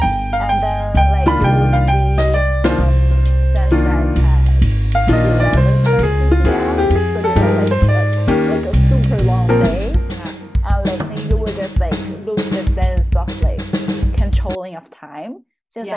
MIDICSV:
0, 0, Header, 1, 4, 480
1, 0, Start_track
1, 0, Key_signature, -3, "minor"
1, 0, Tempo, 458015
1, 39, Time_signature, 3, 2, 24, 8
1, 8199, Tempo, 453858
1, 15314, End_track
2, 0, Start_track
2, 0, Title_t, "Upright piano"
2, 0, Program_c, 0, 0
2, 17, Note_on_c, 0, 79, 89
2, 344, Note_on_c, 0, 77, 72
2, 355, Note_off_c, 0, 79, 0
2, 502, Note_off_c, 0, 77, 0
2, 514, Note_on_c, 0, 79, 75
2, 812, Note_off_c, 0, 79, 0
2, 1019, Note_on_c, 0, 79, 92
2, 1318, Note_on_c, 0, 51, 62
2, 1321, Note_on_c, 0, 58, 58
2, 1324, Note_on_c, 0, 62, 55
2, 1326, Note_on_c, 0, 65, 67
2, 1336, Note_off_c, 0, 79, 0
2, 1338, Note_on_c, 0, 83, 99
2, 1495, Note_off_c, 0, 83, 0
2, 1512, Note_on_c, 0, 79, 95
2, 1811, Note_on_c, 0, 77, 79
2, 1823, Note_off_c, 0, 79, 0
2, 1929, Note_off_c, 0, 51, 0
2, 1930, Note_off_c, 0, 58, 0
2, 1932, Note_off_c, 0, 62, 0
2, 1933, Note_off_c, 0, 65, 0
2, 1957, Note_off_c, 0, 77, 0
2, 1972, Note_on_c, 0, 79, 94
2, 2262, Note_off_c, 0, 79, 0
2, 2284, Note_on_c, 0, 75, 80
2, 2449, Note_off_c, 0, 75, 0
2, 2451, Note_on_c, 0, 74, 78
2, 2742, Note_off_c, 0, 74, 0
2, 2767, Note_on_c, 0, 51, 67
2, 2767, Note_on_c, 0, 58, 60
2, 2770, Note_on_c, 0, 62, 62
2, 2773, Note_on_c, 0, 72, 84
2, 2774, Note_on_c, 0, 65, 74
2, 2910, Note_off_c, 0, 51, 0
2, 2910, Note_off_c, 0, 58, 0
2, 2911, Note_off_c, 0, 62, 0
2, 2913, Note_off_c, 0, 65, 0
2, 3848, Note_off_c, 0, 72, 0
2, 3891, Note_on_c, 0, 51, 64
2, 3896, Note_on_c, 0, 58, 55
2, 3896, Note_on_c, 0, 65, 68
2, 3897, Note_on_c, 0, 62, 57
2, 4368, Note_off_c, 0, 51, 0
2, 4370, Note_off_c, 0, 58, 0
2, 4370, Note_off_c, 0, 65, 0
2, 4371, Note_off_c, 0, 62, 0
2, 5186, Note_on_c, 0, 77, 88
2, 5325, Note_on_c, 0, 51, 54
2, 5328, Note_on_c, 0, 58, 56
2, 5331, Note_on_c, 0, 62, 57
2, 5332, Note_off_c, 0, 77, 0
2, 5335, Note_on_c, 0, 65, 67
2, 5372, Note_on_c, 0, 75, 81
2, 5656, Note_off_c, 0, 75, 0
2, 5657, Note_on_c, 0, 74, 86
2, 5804, Note_off_c, 0, 51, 0
2, 5806, Note_off_c, 0, 58, 0
2, 5807, Note_off_c, 0, 62, 0
2, 5807, Note_off_c, 0, 74, 0
2, 5809, Note_off_c, 0, 65, 0
2, 5838, Note_on_c, 0, 72, 68
2, 6129, Note_off_c, 0, 72, 0
2, 6139, Note_on_c, 0, 70, 80
2, 6288, Note_off_c, 0, 70, 0
2, 6319, Note_on_c, 0, 68, 73
2, 6609, Note_off_c, 0, 68, 0
2, 6618, Note_on_c, 0, 65, 86
2, 6759, Note_on_c, 0, 64, 68
2, 6767, Note_off_c, 0, 65, 0
2, 6767, Note_on_c, 0, 58, 64
2, 6767, Note_on_c, 0, 60, 59
2, 6769, Note_on_c, 0, 68, 71
2, 6798, Note_on_c, 0, 66, 71
2, 7088, Note_off_c, 0, 66, 0
2, 7105, Note_on_c, 0, 67, 91
2, 7222, Note_off_c, 0, 67, 0
2, 7238, Note_on_c, 0, 67, 51
2, 7240, Note_off_c, 0, 64, 0
2, 7244, Note_off_c, 0, 58, 0
2, 7244, Note_off_c, 0, 60, 0
2, 7245, Note_off_c, 0, 68, 0
2, 7269, Note_off_c, 0, 67, 0
2, 7287, Note_on_c, 0, 68, 68
2, 7572, Note_off_c, 0, 68, 0
2, 7585, Note_on_c, 0, 69, 85
2, 7713, Note_on_c, 0, 53, 64
2, 7713, Note_on_c, 0, 56, 61
2, 7718, Note_on_c, 0, 67, 74
2, 7719, Note_on_c, 0, 63, 60
2, 7730, Note_off_c, 0, 69, 0
2, 7777, Note_on_c, 0, 70, 73
2, 8001, Note_off_c, 0, 53, 0
2, 8002, Note_off_c, 0, 56, 0
2, 8004, Note_off_c, 0, 67, 0
2, 8005, Note_off_c, 0, 63, 0
2, 8056, Note_off_c, 0, 70, 0
2, 8080, Note_on_c, 0, 72, 79
2, 8217, Note_off_c, 0, 72, 0
2, 8264, Note_on_c, 0, 74, 75
2, 8676, Note_on_c, 0, 51, 69
2, 8677, Note_on_c, 0, 58, 64
2, 8678, Note_on_c, 0, 61, 66
2, 8681, Note_on_c, 0, 67, 78
2, 8683, Note_off_c, 0, 74, 0
2, 8965, Note_off_c, 0, 51, 0
2, 8966, Note_off_c, 0, 58, 0
2, 8967, Note_off_c, 0, 61, 0
2, 8968, Note_off_c, 0, 67, 0
2, 9959, Note_on_c, 0, 53, 65
2, 9960, Note_on_c, 0, 58, 60
2, 9962, Note_on_c, 0, 60, 59
2, 9966, Note_on_c, 0, 70, 73
2, 10108, Note_off_c, 0, 53, 0
2, 10109, Note_off_c, 0, 58, 0
2, 10110, Note_off_c, 0, 60, 0
2, 10112, Note_off_c, 0, 70, 0
2, 15314, End_track
3, 0, Start_track
3, 0, Title_t, "Upright bass"
3, 0, Program_c, 1, 32
3, 35, Note_on_c, 1, 31, 71
3, 956, Note_off_c, 1, 31, 0
3, 990, Note_on_c, 1, 37, 74
3, 1442, Note_off_c, 1, 37, 0
3, 1477, Note_on_c, 1, 36, 73
3, 2878, Note_off_c, 1, 36, 0
3, 2920, Note_on_c, 1, 36, 71
3, 4321, Note_off_c, 1, 36, 0
3, 4356, Note_on_c, 1, 36, 66
3, 4826, Note_off_c, 1, 36, 0
3, 4836, Note_on_c, 1, 32, 81
3, 5305, Note_off_c, 1, 32, 0
3, 5314, Note_on_c, 1, 34, 84
3, 5784, Note_off_c, 1, 34, 0
3, 5792, Note_on_c, 1, 36, 75
3, 6263, Note_off_c, 1, 36, 0
3, 6270, Note_on_c, 1, 37, 88
3, 6741, Note_off_c, 1, 37, 0
3, 6752, Note_on_c, 1, 39, 95
3, 7222, Note_off_c, 1, 39, 0
3, 7228, Note_on_c, 1, 41, 73
3, 7699, Note_off_c, 1, 41, 0
3, 7708, Note_on_c, 1, 43, 87
3, 8178, Note_off_c, 1, 43, 0
3, 8193, Note_on_c, 1, 44, 90
3, 8664, Note_off_c, 1, 44, 0
3, 8674, Note_on_c, 1, 39, 71
3, 9145, Note_off_c, 1, 39, 0
3, 9157, Note_on_c, 1, 36, 92
3, 9627, Note_off_c, 1, 36, 0
3, 9639, Note_on_c, 1, 34, 90
3, 10103, Note_off_c, 1, 34, 0
3, 10110, Note_on_c, 1, 32, 76
3, 10426, Note_off_c, 1, 32, 0
3, 15314, End_track
4, 0, Start_track
4, 0, Title_t, "Drums"
4, 37, Note_on_c, 9, 36, 30
4, 38, Note_on_c, 9, 46, 42
4, 142, Note_off_c, 9, 36, 0
4, 143, Note_off_c, 9, 46, 0
4, 518, Note_on_c, 9, 46, 39
4, 622, Note_off_c, 9, 46, 0
4, 994, Note_on_c, 9, 42, 51
4, 1098, Note_off_c, 9, 42, 0
4, 1316, Note_on_c, 9, 46, 37
4, 1421, Note_off_c, 9, 46, 0
4, 1482, Note_on_c, 9, 36, 31
4, 1486, Note_on_c, 9, 46, 41
4, 1587, Note_off_c, 9, 36, 0
4, 1590, Note_off_c, 9, 46, 0
4, 1962, Note_on_c, 9, 42, 47
4, 2067, Note_off_c, 9, 42, 0
4, 2279, Note_on_c, 9, 38, 55
4, 2279, Note_on_c, 9, 46, 35
4, 2383, Note_off_c, 9, 38, 0
4, 2383, Note_off_c, 9, 46, 0
4, 2445, Note_on_c, 9, 42, 47
4, 2550, Note_off_c, 9, 42, 0
4, 2768, Note_on_c, 9, 38, 73
4, 2768, Note_on_c, 9, 51, 66
4, 2873, Note_off_c, 9, 38, 0
4, 2873, Note_off_c, 9, 51, 0
4, 3409, Note_on_c, 9, 42, 50
4, 3514, Note_off_c, 9, 42, 0
4, 3726, Note_on_c, 9, 46, 39
4, 3831, Note_off_c, 9, 46, 0
4, 3882, Note_on_c, 9, 46, 40
4, 3987, Note_off_c, 9, 46, 0
4, 4358, Note_on_c, 9, 51, 57
4, 4359, Note_on_c, 9, 36, 20
4, 4463, Note_off_c, 9, 51, 0
4, 4464, Note_off_c, 9, 36, 0
4, 4675, Note_on_c, 9, 51, 43
4, 4780, Note_off_c, 9, 51, 0
4, 4840, Note_on_c, 9, 36, 19
4, 4840, Note_on_c, 9, 44, 51
4, 4840, Note_on_c, 9, 51, 62
4, 4945, Note_off_c, 9, 36, 0
4, 4945, Note_off_c, 9, 44, 0
4, 4945, Note_off_c, 9, 51, 0
4, 5154, Note_on_c, 9, 51, 44
4, 5259, Note_off_c, 9, 51, 0
4, 5319, Note_on_c, 9, 36, 18
4, 5323, Note_on_c, 9, 44, 57
4, 5323, Note_on_c, 9, 51, 67
4, 5424, Note_off_c, 9, 36, 0
4, 5428, Note_off_c, 9, 44, 0
4, 5428, Note_off_c, 9, 51, 0
4, 5797, Note_on_c, 9, 36, 24
4, 5798, Note_on_c, 9, 51, 56
4, 5902, Note_off_c, 9, 36, 0
4, 5903, Note_off_c, 9, 51, 0
4, 6113, Note_on_c, 9, 38, 37
4, 6218, Note_off_c, 9, 38, 0
4, 6274, Note_on_c, 9, 36, 18
4, 6274, Note_on_c, 9, 51, 55
4, 6379, Note_off_c, 9, 36, 0
4, 6379, Note_off_c, 9, 51, 0
4, 6756, Note_on_c, 9, 36, 21
4, 6756, Note_on_c, 9, 44, 61
4, 6756, Note_on_c, 9, 51, 64
4, 6861, Note_off_c, 9, 36, 0
4, 6861, Note_off_c, 9, 44, 0
4, 6861, Note_off_c, 9, 51, 0
4, 7236, Note_on_c, 9, 36, 22
4, 7237, Note_on_c, 9, 51, 62
4, 7340, Note_off_c, 9, 36, 0
4, 7341, Note_off_c, 9, 51, 0
4, 7716, Note_on_c, 9, 36, 20
4, 7716, Note_on_c, 9, 44, 50
4, 7716, Note_on_c, 9, 51, 66
4, 7821, Note_off_c, 9, 36, 0
4, 7821, Note_off_c, 9, 44, 0
4, 7821, Note_off_c, 9, 51, 0
4, 8039, Note_on_c, 9, 51, 67
4, 8144, Note_off_c, 9, 51, 0
4, 8195, Note_on_c, 9, 36, 17
4, 8200, Note_on_c, 9, 44, 59
4, 8301, Note_off_c, 9, 36, 0
4, 8306, Note_off_c, 9, 44, 0
4, 8520, Note_on_c, 9, 51, 46
4, 8626, Note_off_c, 9, 51, 0
4, 8677, Note_on_c, 9, 36, 22
4, 8684, Note_on_c, 9, 51, 62
4, 8783, Note_off_c, 9, 36, 0
4, 8789, Note_off_c, 9, 51, 0
4, 9160, Note_on_c, 9, 36, 20
4, 9165, Note_on_c, 9, 44, 57
4, 9165, Note_on_c, 9, 51, 64
4, 9266, Note_off_c, 9, 36, 0
4, 9271, Note_off_c, 9, 44, 0
4, 9271, Note_off_c, 9, 51, 0
4, 9482, Note_on_c, 9, 51, 46
4, 9588, Note_off_c, 9, 51, 0
4, 9641, Note_on_c, 9, 36, 18
4, 9642, Note_on_c, 9, 51, 55
4, 9747, Note_off_c, 9, 36, 0
4, 9747, Note_off_c, 9, 51, 0
4, 10120, Note_on_c, 9, 38, 87
4, 10225, Note_off_c, 9, 38, 0
4, 10284, Note_on_c, 9, 38, 35
4, 10389, Note_off_c, 9, 38, 0
4, 10441, Note_on_c, 9, 36, 79
4, 10547, Note_off_c, 9, 36, 0
4, 10602, Note_on_c, 9, 38, 39
4, 10602, Note_on_c, 9, 44, 51
4, 10707, Note_off_c, 9, 38, 0
4, 10707, Note_off_c, 9, 44, 0
4, 10760, Note_on_c, 9, 38, 40
4, 10866, Note_off_c, 9, 38, 0
4, 11082, Note_on_c, 9, 36, 72
4, 11188, Note_off_c, 9, 36, 0
4, 11243, Note_on_c, 9, 36, 74
4, 11349, Note_off_c, 9, 36, 0
4, 11400, Note_on_c, 9, 38, 94
4, 11505, Note_off_c, 9, 38, 0
4, 11558, Note_on_c, 9, 47, 92
4, 11664, Note_off_c, 9, 47, 0
4, 11722, Note_on_c, 9, 38, 41
4, 11828, Note_off_c, 9, 38, 0
4, 11884, Note_on_c, 9, 36, 83
4, 11990, Note_off_c, 9, 36, 0
4, 12046, Note_on_c, 9, 38, 47
4, 12046, Note_on_c, 9, 44, 57
4, 12152, Note_off_c, 9, 38, 0
4, 12152, Note_off_c, 9, 44, 0
4, 12207, Note_on_c, 9, 38, 40
4, 12313, Note_off_c, 9, 38, 0
4, 12366, Note_on_c, 9, 36, 74
4, 12472, Note_off_c, 9, 36, 0
4, 12526, Note_on_c, 9, 38, 89
4, 12632, Note_off_c, 9, 38, 0
4, 13008, Note_on_c, 9, 38, 95
4, 13114, Note_off_c, 9, 38, 0
4, 13158, Note_on_c, 9, 38, 100
4, 13264, Note_off_c, 9, 38, 0
4, 13324, Note_on_c, 9, 36, 78
4, 13429, Note_off_c, 9, 36, 0
4, 13483, Note_on_c, 9, 44, 60
4, 13484, Note_on_c, 9, 36, 77
4, 13589, Note_off_c, 9, 44, 0
4, 13590, Note_off_c, 9, 36, 0
4, 13645, Note_on_c, 9, 36, 79
4, 13751, Note_off_c, 9, 36, 0
4, 13805, Note_on_c, 9, 36, 77
4, 13910, Note_off_c, 9, 36, 0
4, 13964, Note_on_c, 9, 38, 49
4, 14070, Note_off_c, 9, 38, 0
4, 14123, Note_on_c, 9, 36, 77
4, 14229, Note_off_c, 9, 36, 0
4, 14285, Note_on_c, 9, 38, 39
4, 14390, Note_off_c, 9, 38, 0
4, 14448, Note_on_c, 9, 38, 104
4, 14554, Note_off_c, 9, 38, 0
4, 14604, Note_on_c, 9, 38, 94
4, 14710, Note_off_c, 9, 38, 0
4, 14759, Note_on_c, 9, 36, 76
4, 14865, Note_off_c, 9, 36, 0
4, 14918, Note_on_c, 9, 44, 58
4, 14919, Note_on_c, 9, 36, 79
4, 15024, Note_off_c, 9, 36, 0
4, 15024, Note_off_c, 9, 44, 0
4, 15079, Note_on_c, 9, 36, 81
4, 15185, Note_off_c, 9, 36, 0
4, 15248, Note_on_c, 9, 38, 42
4, 15314, Note_off_c, 9, 38, 0
4, 15314, End_track
0, 0, End_of_file